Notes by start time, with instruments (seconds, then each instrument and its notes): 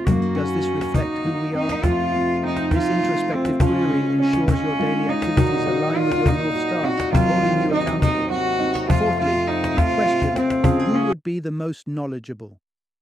0.05 nylon-string guitar F#2 G#3, harmonium F#2 D#3 A#3 F#4, cello A#3, clarinet F#4, cajon bass
0.22 nylon-string guitar A#3
0.35 cello C#4, nylon-string guitar F#4
0.67 nylon-string guitar D#4
0.81 cajon slap
0.94 cello D#4, muted nylon-string guitar stroke, cajon bass
1.25 nylon-string guitar A#3, cajon slap
1.54 nylon-string guitar C4, cello D#4
1.69 nylon-string guitar D#4, cajon slap
1.81 nylon-string guitar F2, harmonium C3 A3 F4, clarinet F4, cello F4, cajon bass, cajon slap
1.85 nylon-string guitar F3 A3 C4
2.14 nylon-string guitar C4
2.43 nylon-string guitar C4, clarinet D#4, cello D#4
2.57 cajon slap
2.71 cello F4, muted nylon-string guitar stroke, cajon bass, cajon slap
3.03 nylon-string guitar A3
3.31 nylon-string guitar C4, cello C4, clarinet F4, cajon slap
3.45 cajon slap
3.60 harmonium C#3 G#3 F4, nylon-string guitar C#3 F4, five-string banjo F3 F4, cajon bass
3.64 cello C#4
3.75 cajon slap
3.90 five-string banjo G#3, nylon-string guitar C#4
4.19 five-string banjo C#4, cello C#4
4.33 cajon slap
4.48 five-string banjo G#3, cello C#4, muted nylon-string guitar stroke, cajon bass
4.79 nylon-string guitar G#3, five-string banjo F4
5.08 five-string banjo C#4, nylon-string guitar C#4, cello D#4
5.22 cajon slap
5.36 harmonium A#2 F#3 D#4, nylon-string guitar D#3 F#4, five-string banjo F#3 F#4, cajon bass
5.67 five-string banjo A#3, nylon-string guitar F#4
5.96 five-string banjo D#4, cello F4
6.11 cajon slap
6.24 five-string banjo A#3, cello D#4, muted nylon-string guitar stroke, cajon bass
6.55 nylon-string guitar D#4, five-string banjo F#4
6.82 nylon-string guitar C4, five-string banjo D#4, cello F#4
6.97 nylon-string guitar D#4, cajon slap
7.12 harmonium D#2 C3, nylon-string guitar D#3 F#3 C4 D#4, five-string banjo F#3, cello F4, cajon bass
7.42 five-string banjo C4, nylon-string guitar D#4
7.71 five-string banjo D#4, cello D#4
7.87 cajon slap
8.01 five-string banjo C4, cello D#4, muted nylon-string guitar stroke, cajon bass
8.30 nylon-string guitar C4, five-string banjo F#4, cello F#4
8.58 nylon-string guitar C4, five-string banjo D#4
8.74 nylon-string guitar D#4, cajon slap
8.89 nylon-string guitar F2 C4, five-string banjo F3 F4, harmonium A3 F4, cello F4, cajon bass
9.18 five-string banjo A3, nylon-string guitar C4, cello F4, cajon slap
9.47 five-string banjo C4, cello D#4, cajon slap
9.64 cajon slap
9.77 five-string banjo A3, cello F4, muted nylon-string guitar stroke, cajon bass, cajon slap
9.94 cajon slap
10.06 nylon-string guitar C4, five-string banjo F4, cajon slap
10.22 cajon bass
10.35 five-string banjo C4, cello C4, nylon-string guitar F4, cajon slap
10.50 cajon slap
10.63 harmonium C#3 G#3 F4, nylon-string guitar C#3 F4, five-string banjo F3 F4, clarinet G#4, cajon bass
10.80 nylon-string guitar G#4
10.93 five-string banjo G#3, cello C#4, nylon-string guitar F4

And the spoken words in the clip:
does this reflect who we are? This introspective query ensures your daily activities align with your North Star, holding you accountable. Fourthly, question who would be the most knowledgeable?